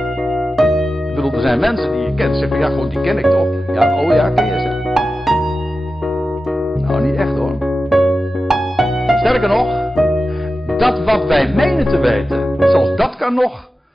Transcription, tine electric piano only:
0.00 0.57 B1 medium
0.00 0.57 B2 medium
0.00 0.11 D#4 medium
0.00 0.11 F#4 medium
0.00 0.11 B4 medium
0.00 0.12 D#5 medium
0.17 0.52 D#4 medium
0.17 0.52 F#4 medium
0.17 0.52 B4 medium
0.17 0.52 D#5 medium
0.62 2.04 D#2 medium
0.62 2.04 D#3 medium
0.62 1.20 D#4 medium
0.62 1.20 F#4 medium
0.62 1.20 A#4 medium
0.62 1.20 D#5 medium
1.33 1.68 D#4 medium
1.33 1.68 F#4 medium
1.33 1.68 A#4 medium
1.33 1.68 D#5 medium
1.78 2.07 D#4 medium
1.78 2.07 F#4 medium
1.78 2.08 A#4 medium
1.78 2.08 D#5 medium
2.07 3.20 C#2 medium
2.07 3.20 C#3 medium
2.22 2.45 C#4 medium
2.22 2.45 F4 medium
2.22 2.45 G#4 medium
2.22 2.45 C#5 medium
2.51 2.86 C#4 medium
2.51 2.86 F4 medium
2.51 2.86 G#4 medium
2.51 2.86 C#5 loud
2.95 3.18 C#4 medium
2.95 3.18 F4 medium
2.95 3.19 G#4 medium
2.95 3.19 C#5 medium
3.25 4.09 F#2 medium
3.25 3.59 C#4 medium
3.25 3.59 F#4 medium
3.25 3.59 A#4 medium
3.25 3.59 C#5 medium
3.68 4.03 C#4 medium
3.68 4.03 F#4 medium
3.68 4.03 A#4 medium
3.68 4.03 C#5 medium
4.12 5.25 B1 medium
4.12 5.25 B2 medium
4.12 4.47 D#4 medium
4.12 4.47 F#4 medium
4.12 4.47 B4 medium
4.12 4.48 D#5 medium
4.56 4.79 D#4 medium
4.56 4.79 F#4 medium
4.56 4.79 B4 medium
4.56 4.79 D#5 medium
4.85 5.19 D#4 medium
4.85 5.19 F#4 medium
4.85 5.19 B4 medium
4.85 5.20 D#5 medium
5.30 6.72 D#2 medium
5.30 6.72 D#3 medium
5.30 5.88 D#4 medium
5.30 5.88 F#4 medium
5.30 5.88 A#4 medium
5.30 5.88 D#5 medium
6.02 6.36 D#4 medium
6.02 6.36 F#4 medium
6.02 6.36 A#4 medium
6.02 6.37 D#5 medium
6.46 6.75 D#4 medium
6.46 6.75 F#4 medium
6.46 6.76 A#4 medium
6.46 6.76 D#5 medium
6.75 7.88 C#2 medium
6.75 7.88 C#3 medium
6.89 7.12 C#4 medium
6.89 7.13 F4 medium
6.89 7.13 G#4 medium
6.89 7.13 C#5 medium
7.18 7.53 C#4 medium
7.18 7.53 F4 medium
7.18 7.53 G#4 medium
7.18 7.53 C#5 medium
7.61 7.85 C#4 medium
7.61 7.85 F4 medium
7.61 7.85 G#4 medium
7.61 7.85 C#5 medium
7.91 8.75 F#2 medium
7.91 8.26 C#4 medium
7.91 8.26 F#4 medium
7.91 8.26 A#4 medium
7.91 8.26 C#5 medium
8.35 8.70 C#4 medium
8.35 8.70 F#4 medium
8.35 8.70 A#4 medium
8.35 8.70 C#5 medium
8.79 9.92 B1 medium
8.79 9.92 B2 medium
8.79 9.14 D#4 medium
8.79 9.14 F#4 medium
8.79 9.14 B4 medium
8.79 9.15 D#5 medium
9.22 9.46 D#4 medium
9.22 9.45 F#4 medium
9.22 9.46 B4 medium
9.22 9.46 D#5 medium
9.51 9.86 D#4 medium
9.51 9.86 F#4 medium
9.51 9.86 B4 medium
9.51 9.87 D#5 medium
9.95 11.39 D#2 medium
9.95 11.38 D#3 medium
9.95 10.54 D#4 medium
9.95 10.03 F4 medium
9.95 10.55 A#4 medium
9.95 10.55 D#5 medium
10.02 10.58 F#4 medium
10.69 11.03 D#4 medium
10.69 11.03 F#4 medium
10.69 11.04 A#4 medium
10.69 11.04 D#5 medium
11.12 11.42 D#4 medium
11.12 11.42 F#4 medium
11.12 11.42 A#4 medium
11.12 11.43 D#5 medium
11.43 12.56 C#2 medium
11.43 12.56 C#3 medium
11.56 11.80 C#4 medium
11.56 11.80 F4 medium
11.56 11.80 G#4 medium
11.56 11.80 C#5 medium
11.86 12.20 C#4 medium
11.86 12.21 F4 medium
11.86 12.21 G#4 medium
11.86 12.21 C#5 medium
12.30 12.53 C#4 medium
12.30 12.53 F4 medium
12.30 12.53 G#4 medium
12.30 12.54 C#5 medium
12.59 13.00 F#2 medium
12.59 12.93 C#4 medium
12.59 12.93 F#4 medium
12.59 12.94 A#4 medium
12.59 12.94 C#5 medium

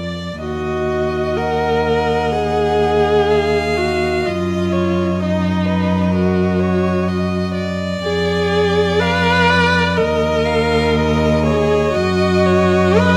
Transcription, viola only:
0.40 1.39 F#4 medium
1.37 2.34 A#4 medium
2.32 3.79 G#4 loud
3.78 4.28 F#4 medium
4.26 5.22 F4 medium
5.21 6.14 D#4 medium
6.14 7.53 F#4 medium
8.04 9.02 G#4 loud
9.00 9.99 B4 loud
9.97 11.45 A#4 medium
11.44 11.93 G#4 medium
11.93 13.01 F#4 loud
12.99 13.17 B4 loud

